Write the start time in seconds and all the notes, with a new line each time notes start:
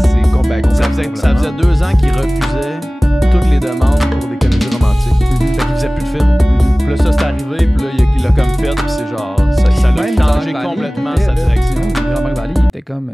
0.04 C#2 F#4, kick, closed hi-hat
0.24 C#2, kick, open hi-hat
0.44 E4, closed hi-hat
0.63 C#2 D4, kick, closed hi-hat
0.70 closed hi-hat
0.77 closed hi-hat
0.83 C#4, clap, closed hi-hat
1.03 closed hi-hat
1.23 C#2 B3, kick, closed hi-hat
1.43 C#4, closed hi-hat
1.62 F#1 G#4, kick, closed hi-hat
1.83 F#2, open hi-hat
1.93 F#1, kick
2.03 F#4, closed hi-hat
2.08 closed hi-hat
2.13 closed hi-hat
2.18 closed hi-hat
2.23 E4, closed hi-hat
2.29 closed hi-hat
2.36 closed hi-hat
2.42 D4, clap, closed hi-hat
2.62 closed hi-hat
2.82 C#4, closed hi-hat
3.02 F#1 D4, kick, closed hi-hat
3.22 B1 F#4, kick, closed hi-hat
3.42 B1, kick, open hi-hat
3.62 E4, closed hi-hat
3.67 closed hi-hat
3.72 closed hi-hat
3.77 closed hi-hat
3.81 D2 D4, kick, closed hi-hat
3.87 closed hi-hat
3.92 closed hi-hat
3.97 closed hi-hat
4.01 C#4, clap, closed hi-hat
4.12 cross-stick
4.21 closed hi-hat
4.41 F#2 B3, kick, snare, closed hi-hat
4.52 snare
4.61 C#4, snare, closed hi-hat
4.68 snare, closed hi-hat
4.74 closed hi-hat
4.81 E1 G#4, kick, crash
5.01 open hi-hat
5.11 E1, kick
5.21 F#4, closed hi-hat
5.26 closed hi-hat
5.31 closed hi-hat
5.36 closed hi-hat
5.40 E4, closed hi-hat
5.47 closed hi-hat
5.54 closed hi-hat
5.60 D4, clap, closed hi-hat
5.80 closed hi-hat
6.00 C#4, closed hi-hat
6.20 B1 D4, kick, closed hi-hat
6.39 C#2 F#4, kick, closed hi-hat
6.60 C#2, kick, open hi-hat
6.79 E4, closed hi-hat
6.99 C#2 D4, kick, closed hi-hat
7.06 closed hi-hat
7.13 closed hi-hat
7.19 C#4, clap, closed hi-hat
7.39 closed hi-hat
7.59 C#2 B3, kick, closed hi-hat
7.79 C#4, closed hi-hat
7.98 F#1 G#4, kick, closed hi-hat
8.19 F#2, open hi-hat
8.29 F#1, kick
8.38 F#4, closed hi-hat
8.44 closed hi-hat
8.49 closed hi-hat
8.54 closed hi-hat
8.58 E4, closed hi-hat
8.65 closed hi-hat
8.72 closed hi-hat
8.78 D4, clap, closed hi-hat
8.98 closed hi-hat
9.18 C#4, closed hi-hat
9.38 F#1 D4, kick, closed hi-hat
9.58 B1 F#4, kick, closed hi-hat
9.77 B1, kick, open hi-hat
9.97 E4, closed hi-hat
10.03 closed hi-hat
10.08 closed hi-hat
10.13 closed hi-hat
10.17 D2 D4, kick, closed hi-hat
10.23 closed hi-hat
10.28 closed hi-hat
10.32 closed hi-hat
10.37 C#4
10.77 B3
10.97 C#4
11.17 E1 G#4, kick, closed hi-hat
11.36 open hi-hat
11.47 E1, kick
11.56 F#4, closed hi-hat
11.62 closed hi-hat
11.67 closed hi-hat
11.72 closed hi-hat
11.76 E4, closed hi-hat
11.83 closed hi-hat
11.90 closed hi-hat
11.96 D4, clap, closed hi-hat
12.16 closed hi-hat
12.36 C#4, closed hi-hat
12.55 B1 D4, kick, closed hi-hat